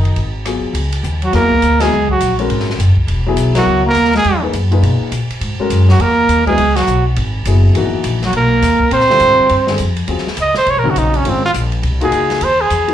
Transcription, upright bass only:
0.00 0.14 F#1 medium
0.16 0.60 G#1 medium
0.64 muted upright bass stroke soft
0.73 1.02 C#2 medium
1.03 1.32 D#2 medium
1.33 1.61 E2 medium
1.62 1.90 D2 medium
1.91 2.19 C#2 medium
2.20 2.49 A#1 medium
2.49 2.78 G#1 medium
2.79 2.95 F#1 medium
2.97 muted upright bass stroke soft
3.07 3.36 E1 medium
3.36 3.65 B1 medium
3.65 3.94 C#2 medium
3.96 4.24 D#2 medium
4.25 4.53 E2 medium
4.53 4.82 F#2 medium
4.82 4.99 B2 medium
5.00 muted upright bass stroke soft
5.11 5.28 A#2 medium
5.30 muted upright bass stroke soft
5.41 5.58 G#2 medium
5.59 muted upright bass stroke soft
5.70 5.98 F#2 medium
5.99 6.27 E2 medium
6.28 6.57 D#2 medium
6.57 6.86 C#2 medium
6.87 7.15 B1 medium
7.16 7.44 G#1 loud
7.46 7.74 F#1 medium
7.75 7.92 G#1 medium
7.93 muted upright bass stroke soft
8.04 8.32 A#1 medium
8.33 8.61 B1 medium
8.62 8.79 D#2 medium
8.91 9.19 A#2 medium
9.20 9.37 G#2 medium
9.39 muted upright bass stroke soft
9.50 9.78 G2 medium
9.79 10.07 F2 medium
10.08 10.25 D#2 medium
10.26 muted upright bass stroke soft
10.37 10.54 C#2 medium
10.56 muted upright bass stroke soft
10.66 10.76 C2 medium
10.76 10.85 A#1 medium
10.86 10.95 G#1 medium
10.96 11.24 A#1 medium
11.25 11.53 G#1 medium
11.54 11.82 A#1 medium
11.83 12.11 C2 loud
12.11 12.40 C#2 medium
12.41 12.69 D#2 medium
12.70 12.93 E2 medium

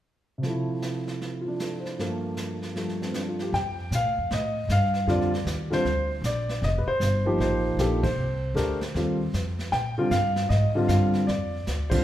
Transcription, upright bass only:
3.52 3.90 F2 medium
3.91 4.04 A#2 medium
4.04 4.17 A2 soft
4.18 4.30 F2 medium
4.31 4.68 A2 medium
4.69 5.06 G2 medium
5.07 5.45 F2 medium
5.45 5.84 D#2 medium
5.85 6.21 D2 medium
6.21 6.60 A#1 medium
6.62 6.85 F1 medium
6.86 muted upright bass stroke soft
7.00 7.38 G1 medium
7.38 7.76 A1 medium
7.77 8.15 A#1 medium
8.16 8.54 C2 medium
8.54 8.93 D2 medium
8.94 9.32 D#2 medium
9.33 9.71 F2 medium
9.72 10.10 A#2 medium
10.10 10.49 G2 medium
10.50 10.88 G#2 medium
10.89 11.26 G2 medium
11.28 11.65 F2 medium
11.67 12.04 D2 medium

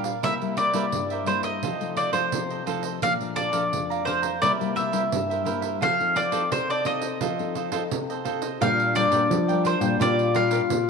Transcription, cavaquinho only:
0.04 0.22 A#4 soft
0.04 0.22 D5 soft
0.04 0.21 F5 soft
0.23 0.56 E4 medium
0.23 0.56 A#4 medium
0.23 0.57 C5 medium
0.23 0.57 E5 medium
0.57 0.73 E4 soft
0.57 0.74 A#4 soft
0.57 0.74 C5 soft
0.57 0.75 E5 soft
0.74 0.84 E4 medium
0.74 0.84 A#4 medium
0.74 0.85 C5 medium
0.74 0.85 E5 medium
1.11 1.26 A#4 soft
1.11 1.27 C5 medium
1.11 1.27 E5 medium
1.26 1.43 E4 medium
1.26 1.44 A#4 soft
1.26 1.44 C5 medium
1.26 1.43 E5 soft
1.44 1.62 A#4 soft
1.44 1.61 C5 soft
1.44 1.61 E5 soft
1.63 1.95 F4 medium
1.63 1.96 A4 medium
1.63 1.97 C5 medium
1.63 1.97 D#5 medium
1.96 2.12 F4 soft
1.96 2.12 A4 soft
1.96 2.13 C5 soft
1.96 2.13 D#5 medium
2.13 2.23 F4 medium
2.13 2.24 A4 medium
2.13 2.24 C5 medium
2.13 2.24 D#5 medium
2.51 2.66 A4 soft
2.51 2.66 C5 soft
2.51 2.67 D#5 soft
2.66 2.83 F4 medium
2.66 2.83 A4 medium
2.66 2.82 C5 medium
2.66 2.81 D#5 medium
2.82 3.01 A4 soft
2.82 3.00 C5 soft
2.82 3.00 D#5 soft
3.02 3.35 D5 medium
3.02 3.36 F5 medium
3.02 3.36 A#5 medium
3.35 3.51 A4 soft
3.35 3.51 D5 soft
3.35 3.52 F5 soft
3.35 3.52 A#5 soft
3.52 3.62 A4 medium
3.52 3.63 D5 medium
3.52 3.63 F5 medium
3.52 3.63 A#5 medium
3.90 4.05 D5 soft
3.90 4.06 F5 medium
3.90 4.06 A#5 medium
4.06 4.23 A4 soft
4.06 4.23 D5 medium
4.06 4.22 F5 medium
4.06 4.21 A#5 medium
4.22 4.40 D5 soft
4.22 4.40 F5 soft
4.22 4.40 A#5 soft
4.42 4.74 E4 medium
4.42 4.75 A#4 medium
4.42 4.75 C5 medium
4.42 4.76 E5 medium
4.75 4.91 E4 soft
4.75 4.91 A#4 soft
4.75 4.92 C5 medium
4.75 4.92 E5 medium
4.92 5.02 E4 medium
4.92 5.02 A#4 medium
4.92 5.03 C5 medium
4.92 5.03 E5 medium
5.30 5.45 A#4 soft
5.30 5.45 C5 soft
5.30 5.46 E5 soft
5.45 5.62 E4 medium
5.45 5.62 A#4 medium
5.45 5.62 C5 medium
5.45 5.60 E5 medium
5.62 5.80 A#4 soft
5.62 5.80 C5 soft
5.62 5.79 E5 soft
5.81 6.14 F4 medium
5.81 6.14 A4 medium
5.81 6.15 C5 medium
5.81 6.16 D#5 medium
6.15 6.31 F4 soft
6.15 6.31 A4 soft
6.15 6.31 C5 medium
6.15 6.32 D#5 soft
6.32 6.42 F4 medium
6.32 6.42 A4 medium
6.32 6.42 C5 medium
6.32 6.42 D#5 medium
6.70 6.85 A4 soft
6.70 6.85 C5 medium
6.70 6.85 D#5 medium
6.85 7.02 F4 soft
6.85 7.02 A4 soft
6.85 7.01 C5 soft
6.85 7.00 D#5 soft
7.01 7.20 A4 soft
7.01 7.19 C5 soft
7.01 7.19 D#5 soft
7.21 7.54 F4 medium
7.21 7.55 A4 medium
7.21 7.55 C5 medium
7.21 7.56 D#5 medium
7.55 7.71 F4 soft
7.55 7.71 A4 soft
7.55 7.72 C5 soft
7.55 7.72 D#5 medium
7.72 7.82 F4 medium
7.72 7.82 A4 medium
7.72 7.82 C5 medium
7.72 7.82 D#5 medium
8.10 8.24 A4 soft
8.10 8.25 C5 soft
8.10 8.25 D#5 soft
8.25 8.41 F4 medium
8.25 8.42 A4 medium
8.25 8.41 C5 medium
8.25 8.40 D#5 medium
8.42 8.59 A4 soft
8.42 8.59 C5 soft
8.42 8.59 D#5 soft
8.61 8.94 D4 medium
8.61 8.95 A#4 medium
8.61 8.95 D5 medium
8.61 8.95 G5 medium
8.95 9.10 D4 soft
8.95 9.10 A#4 soft
8.95 9.10 D5 medium
8.95 9.11 G5 soft
9.11 9.21 D4 medium
9.11 9.21 A#4 medium
9.11 9.21 D5 medium
9.11 9.22 G5 medium
9.48 9.63 A#4 medium
9.48 9.64 D5 medium
9.48 9.64 G5 medium
9.64 9.81 D4 medium
9.64 9.81 A#4 medium
9.64 9.80 D5 medium
9.64 9.80 G5 medium
9.81 9.99 A#4 soft
9.81 9.98 D5 soft
9.81 9.98 G5 soft
10.00 10.33 G4 medium
10.00 10.34 A#4 medium
10.00 10.34 D5 medium
10.00 10.34 F5 medium
10.34 10.50 G4 soft
10.34 10.50 A#4 soft
10.34 10.51 D5 soft
10.34 10.51 F5 medium
10.51 10.61 G4 medium
10.51 10.61 A#4 medium
10.51 10.61 D5 medium
10.51 10.61 F5 medium

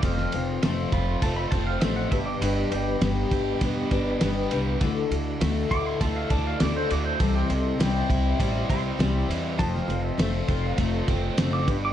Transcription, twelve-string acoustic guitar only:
0.02 0.33 F3 medium
0.02 0.33 A3 medium
0.02 0.33 C4 medium
0.02 0.34 F4 medium
0.02 0.33 C5 medium
0.34 0.63 C4 soft
0.34 0.64 F4 medium
0.34 0.63 C5 medium
0.63 1.23 F3 medium
0.63 1.21 A3 medium
0.63 1.23 C4 medium
0.63 1.24 F4 medium
0.63 1.24 C5 medium
1.23 1.53 A3 medium
1.23 1.54 C4 medium
1.23 1.54 F4 medium
1.23 1.51 C5 medium
1.53 1.83 C4 soft
1.53 1.84 F4 soft
1.53 1.83 C5 medium
1.83 2.13 F3 medium
1.83 2.13 A3 medium
1.83 2.13 C4 medium
1.83 2.14 F4 medium
1.83 2.12 C5 medium
2.12 2.42 D4 soft
2.12 2.42 G4 soft
2.12 2.42 B4 medium
2.42 2.72 G3 medium
2.42 2.73 D4 medium
2.42 2.72 G4 medium
2.42 2.70 B4 medium
2.71 3.02 D4 soft
2.71 3.02 G4 soft
2.71 3.01 B4 medium
3.02 3.60 G3 medium
3.02 3.62 D4 medium
3.02 3.63 G4 medium
3.02 3.63 B4 medium
3.61 3.91 G3 medium
3.61 3.92 D4 medium
3.61 3.92 G4 medium
3.61 3.91 B4 medium
3.92 4.21 D4 medium
3.92 4.22 G4 medium
3.92 4.22 B4 medium
4.21 4.51 G3 medium
4.21 4.52 D4 medium
4.21 4.51 G4 medium
4.21 4.50 B4 loud
4.51 4.82 D4 soft
4.51 4.82 G4 medium
4.51 4.81 B4 medium
4.82 5.11 D3 medium
4.82 5.12 A3 medium
4.82 5.12 E4 medium
4.82 5.12 F#4 medium
4.82 5.10 A4 medium
5.11 5.41 E4 soft
5.11 5.42 F#4 medium
5.11 5.41 A4 medium
5.41 6.00 D3 medium
5.41 5.99 A3 medium
5.41 6.01 E4 medium
5.41 6.01 F#4 medium
5.41 6.02 A4 medium
6.00 6.30 A3 medium
6.00 6.31 E4 medium
6.00 6.31 F#4 medium
6.00 6.30 A4 medium
6.31 6.60 E4 soft
6.31 6.60 F#4 soft
6.31 6.61 A4 medium
6.60 6.90 D3 medium
6.60 6.90 A3 medium
6.60 6.91 E4 medium
6.60 6.91 F#4 medium
6.60 6.88 A4 medium
6.90 7.21 E4 soft
6.90 7.21 F#4 soft
6.90 7.20 A4 medium
7.20 7.50 C3 medium
7.20 7.50 E3 medium
7.20 7.50 G3 medium
7.20 7.50 C4 medium
7.20 7.49 E4 medium
7.20 7.48 C5 loud
7.49 7.79 G3 soft
7.49 7.80 C4 medium
7.49 7.80 E4 medium
7.49 7.79 C5 medium
7.79 8.39 C3 medium
7.79 8.39 E3 medium
7.79 8.37 G3 medium
7.79 8.38 C4 medium
7.79 8.39 E4 medium
7.79 8.40 C5 medium
8.38 8.69 G3 medium
8.38 8.69 C4 medium
8.38 8.69 E4 medium
8.42 8.68 C5 medium
8.69 8.98 G3 soft
8.69 8.98 C4 medium
8.69 8.99 E4 soft
8.69 8.99 C5 soft
8.98 9.28 C3 medium
8.98 9.29 E3 medium
8.98 9.29 G3 medium
8.98 9.29 C4 medium
8.98 9.28 E4 medium
8.98 9.27 C5 medium
9.28 9.58 G3 soft
9.28 9.58 C4 soft
9.28 9.59 E4 soft
9.28 9.59 C5 medium
9.58 9.88 F3 medium
9.58 9.89 A3 medium
9.58 9.89 C4 medium
9.58 9.88 F4 medium
9.58 9.87 C5 medium
9.88 10.18 C4 soft
9.88 10.19 F4 medium
9.88 10.18 C5 medium
10.18 10.78 F3 medium
10.18 10.77 A3 medium
10.18 10.78 C4 medium
10.18 10.79 F4 medium
10.18 10.79 C5 medium
10.78 11.08 A3 medium
10.78 11.09 C4 medium
10.78 11.08 F4 medium
10.82 11.06 C5 medium
11.07 11.37 C4 soft
11.07 11.38 F4 soft
11.07 11.38 C5 medium
11.37 11.68 F3 medium
11.37 11.68 A3 medium
11.37 11.68 C4 medium
11.37 11.69 F4 medium
11.37 11.67 C5 medium
11.67 11.93 D4 soft
11.67 11.93 G4 soft
11.67 11.93 B4 medium

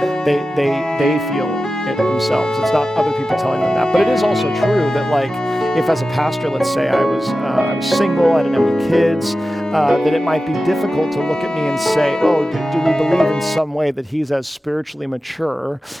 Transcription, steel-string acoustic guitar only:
0.00 0.60 D#3 medium
0.00 0.65 F#3 medium
0.00 0.61 C#4 soft
0.00 0.31 A4 medium
0.32 0.62 A4 medium
0.64 1.93 E3 medium
0.64 1.64 G#4 medium
0.98 1.93 D4 soft
1.31 1.93 G#3 medium
1.65 1.97 G#4 medium
1.97 3.95 A2 medium
1.97 2.98 A4 medium
2.32 4.58 C#4 medium
2.98 4.58 A4 medium
3.30 4.58 E3 medium
3.64 4.58 F#4 medium
3.97 4.29 G#2 medium
4.29 4.62 A2 medium
4.62 5.94 B2 medium
4.62 5.60 A4 medium
4.95 6.92 D#4 medium
5.28 6.59 F#3 medium
5.61 7.22 A4 medium
5.95 7.22 B2 medium
6.27 7.22 F#4 medium
6.60 7.26 F#3 medium
6.94 7.22 D#4 medium
7.26 8.58 C#3 medium
7.26 7.90 G#3 medium
7.26 12.56 B3 medium
7.26 7.93 E4 medium
7.26 9.88 B4 medium
7.91 9.21 G#3 medium
8.56 9.89 G#2 medium
9.22 9.85 G#3 medium
9.88 12.48 A4 medium
10.53 11.85 F#3 medium
10.53 12.49 F#4 medium
11.86 12.53 F#3 medium
12.53 13.58 C#3 medium
12.53 13.58 G#4 medium
13.19 13.58 G#3 medium

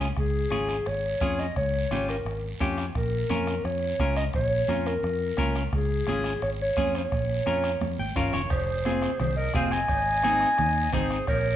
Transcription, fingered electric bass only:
0.00 0.10 C#2 medium
0.17 0.45 C#2 medium
0.52 0.80 G#1 medium
0.87 1.15 G#1 medium
1.21 1.49 F2 medium
1.56 1.84 C#2 medium
1.91 2.19 G#1 medium
2.25 2.53 G#1 medium
2.61 2.88 F2 medium
2.95 3.23 A#1 medium
3.30 3.58 F2 medium
3.65 3.92 F2 medium
3.99 4.27 C#2 medium
4.34 4.62 A#1 medium
4.68 4.96 F2 medium
5.03 5.31 F2 medium
5.38 5.66 C#2 medium
5.73 6.01 C#2 medium
6.08 6.35 G#1 medium
6.42 6.70 G#1 medium
6.77 7.05 F2 medium
7.12 7.40 A#1 medium
7.47 7.75 F2 medium
7.82 7.96 F2 medium
7.99 8.15 G#1 medium
8.16 8.32 G1 medium
8.34 8.50 F1 medium
8.51 9.06 F1 medium
9.20 9.48 C2 medium
9.54 9.82 F1 medium
9.89 10.45 G#1 medium
10.59 10.86 D#2 loud
10.93 11.21 G#1 medium
11.28 11.55 A#1 medium

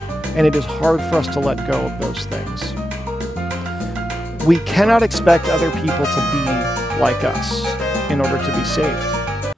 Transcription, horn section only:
5.30 5.37 G4 medium
5.30 5.36 A#4 loud
5.44 5.72 G#4 medium
5.44 5.71 C5 loud
5.90 5.96 G4 medium
5.90 5.96 C5 loud
6.04 6.45 C5 medium
6.04 6.44 D#5 loud
6.48 6.63 A#4 medium
6.48 6.62 D5 loud
6.63 6.90 A#4 medium
6.63 6.90 D5 loud
6.92 7.07 G4 medium
6.92 7.07 A#4 loud
7.07 7.14 G4 medium
7.07 7.14 B4 loud
7.22 7.50 D#4 medium
7.22 7.49 G4 loud
7.66 7.73 G4 medium
7.66 7.73 A#4 loud
7.81 8.08 G#4 medium
7.81 8.08 C5 loud
8.25 8.39 G4 medium
8.25 8.38 C5 loud
8.41 8.82 C5 medium
8.41 8.81 D#5 loud
8.84 8.99 A#4 medium
8.84 8.98 D5 loud
8.99 9.27 A#4 medium
8.99 9.26 D5 loud
9.29 9.43 G4 medium
9.29 9.43 A#4 loud
9.44 9.53 G4 medium
9.44 9.53 B4 loud

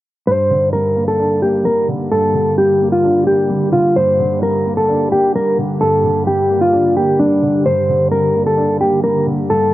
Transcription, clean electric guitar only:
0.27 0.70 C5 loud
0.73 1.06 A#4 medium
1.08 1.40 A4 medium
1.42 1.64 G4 medium
1.65 1.87 A#4 medium
2.12 2.55 A4 loud
2.58 2.90 G4 medium
2.92 3.25 F4 medium
3.27 3.70 G4 medium
3.73 3.95 F4 medium
3.96 4.40 C5 loud
4.43 4.75 A#4 medium
4.77 5.10 A4 medium
5.12 5.33 G4 medium
5.36 5.57 A#4 medium
5.81 6.24 A4 medium
6.27 6.60 G4 medium
6.61 6.94 F4 medium
6.97 7.18 G4 medium
7.19 7.63 D4 medium
7.66 8.09 C5 loud
8.11 8.44 A#4 medium
8.47 8.79 A4 medium
8.81 9.02 G4 medium
9.04 9.25 A#4 medium
9.50 9.74 A4 loud

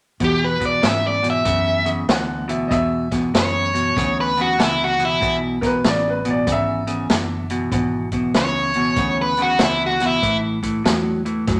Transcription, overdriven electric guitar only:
0.24 0.43 G4 medium
0.45 0.63 B4 medium
0.66 0.84 D5 medium
0.86 1.05 E5 medium
1.07 1.26 D5 medium
1.30 1.88 E5 medium
3.38 4.17 C#5 medium
4.21 4.39 B4 medium
4.41 4.60 F#4 medium
4.63 4.81 E4 medium
4.84 5.02 F#4 medium
5.05 5.36 E4 medium
8.37 9.17 C#5 medium
9.22 9.40 B4 medium
9.42 9.61 F#4 medium
9.64 9.82 E4 medium
9.86 10.04 F#4 medium
10.06 10.37 E4 medium

